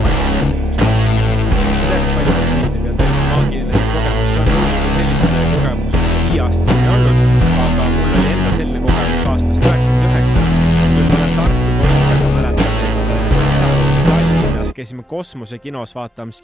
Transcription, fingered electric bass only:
X:1
M:4/4
L:1/8
Q:1/4=81
K:C#m
V:1 name="Fingered electric bass" clef=bass
C,,, C,,, A,,,2 C,,,2 E,,, C,,, | C,,, C,,, A,,,2 C,,,2 E,,, C,,, | E,,, E,,, B,,,2 E,,,2 F,,, E,,, | E,,, E,,, B,,,2 E,,,2 E,,, B,,, |
C,,, C,,, A,,,2 C,,,2 E,,, C,,, |]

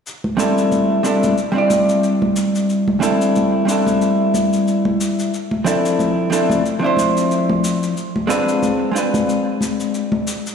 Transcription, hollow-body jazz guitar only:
X:1
M:4/4
L:1/16
Q:"Swing 16ths" 1/4=91
K:C
V:1 name="Hollow-body jazz guitar"
z2 [G,CDEA]4 [G,CDEA]2 z [G,CDEd]6- [G,CDEd]- | [G,CDEd]2 [G,CDEA]4 [G,CDEA]8- [G,CDEA]2 | z2 [F,CDEA]4 [F,CDEA]2 z [F,CDEc]6- [F,CDEc] | z2 [^G,CD^EB]4 [G,CDEB]8- [G,CDEB]2 |]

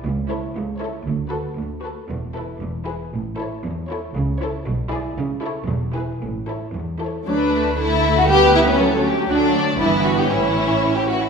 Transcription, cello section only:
X:1
M:2/4
L:1/8
Q:1/4=117
K:A
V:1 name="Cello section" clef=bass
C,,2 C,,2 | D,,2 D,,2 | E,,2 E,,2 | A,,2 E,,2 |
C,2 B,,2 | C,2 E,,2 | A,,2 E,,2 | [K:D] D,,4- |
D,,4 | D,,2 G,,2 | A,,3 z |]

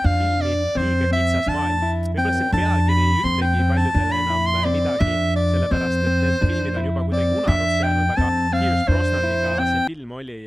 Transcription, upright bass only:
X:1
M:7/8
L:1/8
Q:1/4=85
K:Flyd
V:1 name="Upright bass" clef=bass
F,,2 F,,2 F,,3 | F,,2 F,,2 F,,3 | F,,2 F,,2 F,,3 | F,,2 F,,2 F,,3 |]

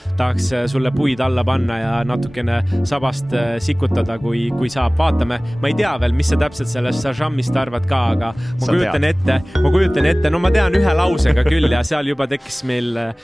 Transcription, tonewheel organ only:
X:1
M:4/4
L:1/8
Q:1/4=101
K:F#
V:1 name="Tonewheel organ"
z [F,A,CE] z [F,A,CE] z [F,A,CE] z [F,A,CE] | z [F,A,CE] z [F,A,CE] z [F,A,CE] z [F,A,CE] | z [F,A,CD] z [F,A,CD] z [F,A,CD] z [F,A,CD] | z [F,B,CD] z [F,B,CD] z [F,B,CD] z [F,B,CD] |
z [F,A,DE] z [F,A,DE] z [F,A,DE] z [F,A,DE] |]
V:2 name="Tonewheel organ" clef=bass
F,,2 C,2 F,,2 C,2 | F,,2 C,2 F,,2 C,2 | D,,2 A,,2 D,,2 A,,2 | B,,2 F,,2 B,,2 F,,2 |
z8 |]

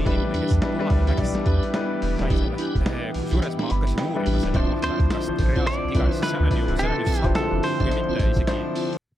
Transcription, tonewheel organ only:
X:1
M:4/4
L:1/16
Q:"Swing 16ths" 1/4=107
K:Ephr
V:1 name="Tonewheel organ"
[DEG] z [DEG] z4 [DEG] z2 [DEG] z4 z | [DEG] z [DEG] z4 [DEG] z [DEG] z4 [DEG] z | [CEF] z [CEF] z4 [CEF] z2 [CEF] z4 z | [CEF] z [CEF] z4 [CEF] z [CEF] z4 [CEF] z |]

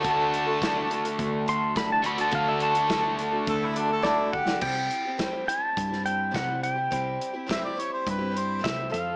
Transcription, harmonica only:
X:1
M:4/4
L:1/16
Q:1/4=105
K:Clyd
V:1 name="Harmonica"
a8 z8 | z8 A E D A E2 G2 | z16 | z4 e d ^c =c B2 c2 z4 |]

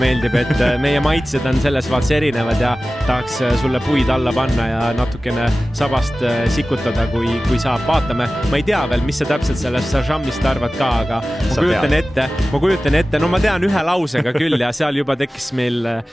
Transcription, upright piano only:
X:1
M:4/4
L:1/16
Q:"Swing" 1/4=122
K:Em
V:1 name="Upright piano"
z2 [GB] [EGB] z2 [EGB] z3 [EGB] z3 [GB] [EGB] | z2 [Ac] [EAc] z2 [EAc] z3 [EAc] z3 [Ac] [EAB] | z2 [Ac] [EAd] z2 [EAd] z3 [EAc] z3 [Ac] [EAd] | z2 [GB] [EGB] z2 [EGB] z3 [EGA] z3 [GB] [EGA] |
z2 [Gd] [EGB] z2 [EGB] z3 [EGB] z3 [GB] [EGB] | z2 [EB] [DEG] z2 [DEB] z3 [DEB] z3 [EB] [DEB] | z2 [Ac] [^DAc] z2 [DAc] z3 [DAc] z3 [Ac] z |]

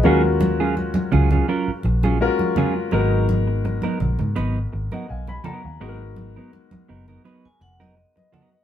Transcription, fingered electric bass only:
X:1
M:4/4
L:1/16
Q:"Swing 16ths" 1/4=83
K:G#dor
V:1 name="Fingered electric bass" clef=bass
D,,6 C,,2 z2 A,,,3 z3 | G,,,4- G,,, z A,,, G,, G,,,2 G,,, z B,,,2 z D,, | G,,,4 z2 F,,,2 z2 E,,,3 z3 |]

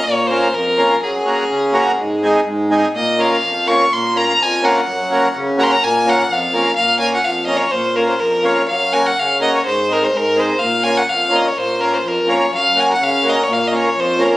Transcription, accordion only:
X:1
M:2/4
L:1/8
Q:"Swing 16ths" 1/4=125
K:Bbm
V:1 name="Accordion"
z [B,DFB] z [B,DFB] | z [B,DGB] z [B,DGB] | z [A,CEA] z [A,CEA] | z [B,DFB] z [B,DFB] |
z [B,DFB] z [B,DFB] | z [B,DGB] z [B,DGB] | z [B,DFB] z [B,DFB] | z [B,DFB] z [B,DFB] |
z [B,DFB] z [B,DFB] | z [B,DGB] z [B,DGB] | z [A,CEA] z [A,CEA] | z [B,DFB] z [B,DFB] |
z [B,DFB] z [B,DFB] | z [B,DGB] z [B,DGB] | z [B,DFB] z [B,DFB] |]
V:2 name="Accordion" clef=bass
B,,2 F,,2 | G,,2 D,2 | A,,2 A,,2 | B,,2 F,,2 |
B,,2 F,,2 | G,,2 D,2 | B,,2 F,,2 | B,,2 F,,2 |
B,,2 F,,2 | G,,2 D,2 | A,,2 A,,2 | B,,2 F,,2 |
B,,2 F,,2 | G,,2 D,2 | B,,2 F,,2 |]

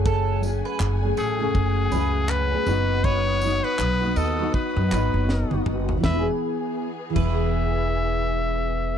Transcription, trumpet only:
X:1
M:4/4
L:1/16
Q:"Swing 16ths" 1/4=80
K:E
V:1 name="Trumpet"
z6 G6 B4 | c3 B3 A2 B6 z2 | e z4 z e8- e2 |]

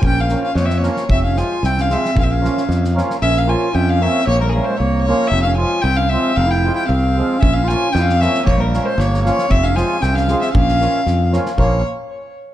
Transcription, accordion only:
X:1
M:2/4
L:1/8
Q:1/4=114
K:none
V:1 name="Accordion"
z [F,_B,_DF] z [F,B,DF] | z [F,_A,CF] z [F,A,CF] | z [F,_B,_DF] z [F,B,DF] | z [F,_B,_DF] z [F,B,DF] |
z [F,_B,_DF] z [F,B,DF] | z [F,_A,CF] z [F,A,CF] | z [F,_A,CF] z [F,A,CF] | z [F,_B,_DF] z [F,B,DF] |
z [F,_B,_DF] z [F,B,DF] | z [F,_A,CF] z [F,A,CF] | z [F,_B,_DF] z [F,B,DF] | [F,_B,_DF] z3 |]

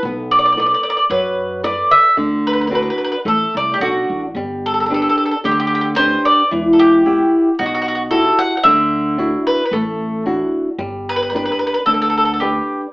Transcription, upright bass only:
X:1
M:4/4
L:1/8
Q:"Swing" 1/4=111
K:G
V:1 name="Upright bass" clef=bass
B,,,4 F,,4 | D,,4 A,,, C,, B,,, A,,, | G,,,4 D,,4 | E,,,4 B,,,4 |
D,,4 A,,,4 | G,,,4 D,,4 |]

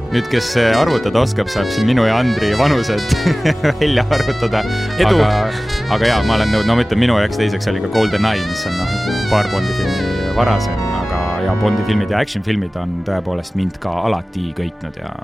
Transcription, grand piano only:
X:1
M:4/4
L:1/8
Q:"Swing" 1/4=157
K:F#mix
V:1 name="Grand piano"
z3 [B,CDF=A]3 z2 | [G,CEFA] z6 z | [G,CEFA] z6 z | [G,B,DFA] z6 z |
[G,CD^EB] z4 z [G,CDEG] z | [G,CEFA] z6 [G,B,DFG] | z3 [G,CD^EB]3 z2 | [K:F#] z8 |]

